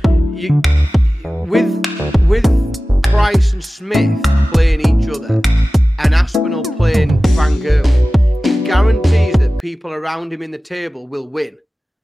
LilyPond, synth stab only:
\new Staff \with { instrumentName = "Synth stab" } { \time 4/4 \key d \major \tempo 4 = 100 <fis a d' e'>4. r4 <fis a d' e'>4~ <fis a d' e'>16 r16 | <a b cis' e'>4. r4 <a b cis' e'>4~ <a b cis' e'>16 r16 | <a b cis' e'>4. r4 <a b cis' e'>4~ <a b cis' e'>16 r16 | <fis b d' fis'>4. r8 <fis b d' fis'>4. r8 | }